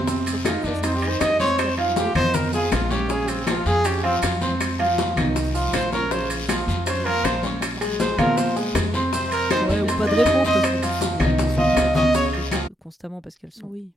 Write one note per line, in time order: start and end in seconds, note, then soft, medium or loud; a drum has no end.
0.00 0.58 F2 medium
0.07 0.38 C3 medium
0.07 0.39 C4 medium
0.07 0.39 C5 medium
0.07 high bongo medium
0.07 high conga soft
0.07 long guiro medium
0.07 maracas medium
0.26 high conga soft
0.26 high timbale medium
0.26 maracas medium
0.45 0.76 D#3 medium
0.45 0.77 D#4 medium
0.45 0.66 F4 medium
0.45 0.77 D#5 medium
0.45 high bongo medium
0.45 high conga medium
0.45 high timbale medium
0.45 short guiro medium
0.45 claves medium
0.45 maracas medium
0.64 1.17 F2 medium
0.64 0.85 D4 medium
0.64 high conga soft
0.64 short guiro medium
0.64 maracas soft
0.83 0.99 C4 medium
0.83 0.97 D#4 medium
0.83 0.99 C5 medium
0.83 0.99 C6 medium
0.83 high bongo medium
0.83 high conga soft
0.83 high timbale medium
0.83 long guiro medium
0.83 maracas medium
0.96 1.10 G4 medium
1.02 1.33 D#3 medium
1.02 1.33 D#4 medium
1.02 1.33 D#5 medium
1.02 high conga soft
1.02 high timbale medium
1.09 1.22 C5 medium
1.21 2.09 F2 medium
1.21 1.39 D#5 medium
1.21 high bongo medium
1.21 low bongo medium
1.21 high conga soft
1.21 high timbale medium
1.21 low timbale medium
1.21 short guiro medium
1.21 claves medium
1.21 maracas medium
1.40 1.71 C4 medium
1.40 1.71 C5 medium
1.40 1.60 C#5 loud
1.40 1.71 C6 medium
1.40 high conga medium
1.40 short guiro medium
1.40 maracas soft
1.59 1.77 C5 medium
1.59 high bongo medium
1.59 high conga soft
1.59 high timbale loud
1.59 long guiro medium
1.59 claves medium
1.59 maracas medium
1.77 2.08 F3 medium
1.77 1.93 D#4 soft
1.77 2.09 F4 medium
1.77 2.09 F5 medium
1.77 high bongo soft
1.77 high conga soft
1.77 high timbale medium
1.96 2.15 G4 medium
1.96 high bongo medium
1.96 high conga medium
1.96 short guiro medium
1.96 maracas medium
2.15 2.68 F2 loud
2.15 2.46 D#3 medium
2.15 2.47 D#4 medium
2.15 2.36 C5 loud
2.15 2.47 D#5 medium
2.15 high conga soft
2.15 low conga medium
2.15 high timbale loud
2.15 short guiro medium
2.15 claves medium
2.15 maracas soft
2.34 2.53 A#4 medium
2.34 high bongo medium
2.34 high conga soft
2.34 low conga medium
2.34 long guiro medium
2.34 maracas medium
2.53 2.84 F3 medium
2.53 2.84 F4 medium
2.53 2.74 G#4 medium
2.53 2.85 F5 medium
2.53 high bongo soft
2.53 high conga soft
2.53 maracas medium
2.72 3.60 A#1 medium
2.72 2.93 F4 medium
2.72 high bongo medium
2.72 low bongo medium
2.72 high conga medium
2.72 high timbale medium
2.72 short guiro medium
2.72 claves medium
2.72 maracas medium
2.91 3.06 C#4 medium
2.91 3.12 G4 medium
2.91 3.06 C#5 medium
2.91 3.07 C#6 medium
2.91 high bongo soft
2.91 high conga medium
2.91 short guiro medium
2.91 maracas soft
3.09 3.40 C#3 medium
3.09 3.40 C#4 medium
3.09 3.30 G#4 medium
3.09 3.41 C#5 medium
3.09 high bongo medium
3.09 high conga soft
3.09 long guiro medium
3.09 maracas medium
3.28 3.49 C4 medium
3.28 high conga soft
3.28 high timbale medium
3.28 maracas medium
3.47 3.78 F3 medium
3.47 3.78 F4 medium
3.47 3.68 F4 medium
3.47 3.78 F5 medium
3.47 high bongo medium
3.47 high conga medium
3.47 high timbale medium
3.47 short guiro medium
3.47 claves medium
3.47 maracas medium
3.66 4.19 F2 loud
3.66 3.88 G#4 loud
3.66 high conga soft
3.66 short guiro medium
3.66 maracas soft
3.84 4.00 C#4 medium
3.84 4.04 G4 medium
3.84 4.00 C#5 medium
3.84 4.00 C#6 medium
3.84 high bongo medium
3.84 high timbale medium
3.84 long guiro medium
3.84 maracas medium
4.03 4.34 F3 medium
4.03 4.16 C4 medium
4.03 4.35 F4 medium
4.03 4.35 F5 medium
4.03 high conga soft
4.03 high timbale medium
4.22 5.11 F2 medium
4.22 high bongo medium
4.22 low bongo medium
4.22 high conga soft
4.22 high timbale loud
4.22 short guiro medium
4.22 claves medium
4.22 maracas medium
4.41 4.72 C4 medium
4.41 4.72 C5 medium
4.41 4.73 C6 medium
4.41 high conga medium
4.41 short guiro medium
4.41 maracas soft
4.60 high bongo medium
4.60 high conga soft
4.60 high timbale medium
4.60 long guiro medium
4.60 claves medium
4.60 maracas medium
4.79 5.10 F3 medium
4.79 5.10 F4 medium
4.79 5.11 F5 medium
4.79 high bongo soft
4.79 high conga soft
4.79 high timbale medium
4.98 high bongo medium
4.98 high conga loud
4.98 short guiro medium
4.98 maracas medium
5.16 5.69 C2 loud
5.16 5.48 D#3 medium
5.16 5.48 D#4 medium
5.16 5.48 D#5 medium
5.16 high conga soft
5.16 low conga medium
5.16 high timbale loud
5.16 short guiro medium
5.16 claves medium
5.16 maracas soft
5.36 high bongo medium
5.36 high conga soft
5.36 long guiro medium
5.36 maracas medium
5.54 5.85 F3 medium
5.54 5.86 F4 medium
5.54 5.86 F5 medium
5.54 high bongo soft
5.54 high conga soft
5.54 maracas medium
5.73 6.62 A#1 medium
5.73 5.91 C5 medium
5.73 high bongo medium
5.73 low bongo medium
5.73 high conga medium
5.73 high timbale medium
5.73 short guiro medium
5.73 claves medium
5.73 maracas medium
5.92 6.08 C#4 medium
5.92 6.13 A#4 medium
5.92 6.08 C#5 medium
5.92 6.08 C#6 medium
5.92 high bongo soft
5.92 high conga medium
5.92 short guiro medium
5.92 maracas soft
6.11 6.43 C#3 medium
6.11 6.43 C#4 medium
6.11 6.30 C5 medium
6.11 6.43 C#5 medium
6.11 high bongo medium
6.11 high conga soft
6.11 long guiro medium
6.11 maracas medium
6.30 high conga soft
6.30 high timbale medium
6.30 maracas medium
6.49 6.80 F3 medium
6.49 6.80 F4 medium
6.49 6.81 F5 medium
6.49 high bongo medium
6.49 high conga loud
6.49 high timbale loud
6.49 short guiro medium
6.49 claves medium
6.49 maracas medium
6.67 7.20 F2 medium
6.67 high conga soft
6.67 short guiro medium
6.67 maracas soft
6.86 7.03 C#4 medium
6.86 7.07 C5 medium
6.86 7.03 C#5 medium
6.86 7.03 C#6 medium
6.86 high bongo medium
6.86 high conga soft
6.86 high timbale medium
6.86 long guiro medium
6.86 maracas medium
7.05 7.37 F3 medium
7.05 7.37 F4 medium
7.05 7.26 A#4 loud
7.05 7.37 F5 medium
7.05 high conga soft
7.05 high timbale medium
7.24 8.12 A#1 medium
7.24 7.44 C5 medium
7.24 high bongo medium
7.24 low bongo medium
7.24 high conga soft
7.24 high timbale loud
7.24 low timbale medium
7.24 short guiro medium
7.24 claves medium
7.24 maracas medium
7.43 7.74 C#4 medium
7.43 7.74 C#5 medium
7.43 7.74 C#6 medium
7.43 high conga medium
7.43 short guiro medium
7.43 maracas soft
7.62 high bongo medium
7.62 high conga soft
7.62 high timbale medium
7.62 long guiro medium
7.62 claves medium
7.62 maracas medium
7.81 8.12 G#3 medium
7.81 8.12 G#4 medium
7.81 8.12 G#5 medium
7.81 high bongo soft
7.81 high conga soft
7.81 high timbale medium
7.81 maracas medium
8.00 8.20 C5 medium
8.00 high bongo medium
8.00 high conga medium
8.00 short guiro medium
8.00 maracas medium
8.18 8.71 A#2 loud
8.18 8.50 F3 medium
8.18 8.50 F4 medium
8.18 8.39 A#4 loud
8.18 8.50 F5 medium
8.18 high conga soft
8.18 low conga medium
8.18 high timbale loud
8.18 short guiro medium
8.18 claves medium
8.18 maracas soft
8.37 8.56 C5 medium
8.37 high bongo medium
8.37 high conga soft
8.37 long guiro medium
8.37 maracas medium
8.56 8.87 G#3 medium
8.56 8.87 G#4 medium
8.56 8.87 G#5 medium
8.56 high bongo soft
8.56 high conga soft
8.56 maracas medium
8.74 9.63 F2 medium
8.74 high bongo medium
8.74 low bongo medium
8.74 high conga medium
8.74 high timbale loud
8.74 low timbale medium
8.74 short guiro medium
8.74 claves medium
8.74 maracas medium
8.93 9.10 C4 medium
8.93 9.10 C5 medium
8.93 9.10 C6 medium
8.93 high bongo soft
8.93 high conga medium
8.93 short guiro medium
8.93 maracas soft
9.13 9.44 C3 medium
9.13 9.44 C4 medium
9.13 9.31 C5 medium
9.13 9.45 C5 medium
9.13 high bongo medium
9.13 high conga soft
9.13 long guiro medium
9.13 maracas medium
9.31 9.50 A#4 loud
9.31 high conga soft
9.31 high timbale medium
9.31 maracas medium
9.50 9.82 D#3 medium
9.50 9.82 D#4 medium
9.50 9.63 C5 loud
9.50 9.82 D#5 medium
9.50 high bongo medium
9.50 high conga loud
9.50 high timbale medium
9.50 short guiro medium
9.50 claves medium
9.50 maracas medium
9.69 10.22 F2 loud
9.69 high conga soft
9.69 short guiro medium
9.69 maracas soft
9.88 10.04 C4 medium
9.88 10.04 C5 medium
9.88 10.04 C6 medium
9.88 high bongo medium
9.88 high conga soft
9.88 high timbale medium
9.88 long guiro medium
9.88 maracas medium
10.07 10.38 D#3 medium
10.07 10.38 D#4 medium
10.07 10.42 D#5 loud
10.07 10.39 D#5 medium
10.07 high conga soft
10.07 high timbale medium
10.25 11.14 F2 medium
10.25 high bongo medium
10.25 low bongo medium
10.25 high conga soft
10.25 high timbale loud
10.25 low timbale medium
10.25 short guiro medium
10.25 claves medium
10.25 maracas medium
10.45 10.76 C4 medium
10.45 10.76 C5 medium
10.45 10.66 D#5 loud
10.45 10.76 C6 medium
10.45 high conga medium
10.45 short guiro medium
10.45 maracas soft
10.63 10.83 C5 medium
10.63 high bongo medium
10.63 high conga soft
10.63 high timbale loud
10.63 long guiro medium
10.63 claves medium
10.63 maracas medium
10.82 11.13 F3 medium
10.82 11.14 F4 medium
10.82 11.14 F5 medium
10.82 high bongo soft
10.82 high conga soft
10.82 high timbale medium
10.82 maracas medium
11.01 high bongo medium
11.01 high conga medium
11.01 short guiro medium
11.01 maracas medium
11.20 11.72 C2 loud
11.20 11.51 D#3 medium
11.20 11.52 D#4 medium
11.20 11.52 D#5 medium
11.20 high conga soft
11.20 low conga medium
11.20 high timbale loud
11.20 short guiro medium
11.20 claves medium
11.20 maracas soft
11.38 high bongo medium
11.38 high conga loud
11.38 long guiro medium
11.38 maracas medium
11.57 11.89 F3 medium
11.57 11.89 F4 medium
11.57 11.93 D#5 medium
11.57 11.89 F5 medium
11.57 high bongo soft
11.57 low conga medium
11.76 12.65 C#2 medium
11.76 high bongo medium
11.76 low bongo medium
11.76 high timbale loud
11.76 low timbale medium
11.76 short guiro medium
11.76 claves medium
11.76 maracas medium
11.95 12.11 C#4 medium
11.95 12.11 C#5 medium
11.95 12.13 D#5 loud
11.95 12.11 C#6 medium
11.95 high bongo soft
11.95 low conga loud
11.95 short guiro medium
11.95 maracas soft
12.14 12.45 C#3 medium
12.14 12.46 C#4 medium
12.14 12.46 C#5 medium
12.14 12.26 C#5 medium
12.14 high bongo medium
12.14 high conga soft
12.14 long guiro medium
12.14 maracas medium
12.33 high conga soft
12.33 high timbale medium
12.51 12.69 F3 medium
12.51 12.69 F4 medium
12.51 12.69 F5 medium
12.51 high bongo medium
12.51 high conga loud
12.51 high timbale medium
12.51 short guiro medium
12.51 claves medium
12.51 maracas medium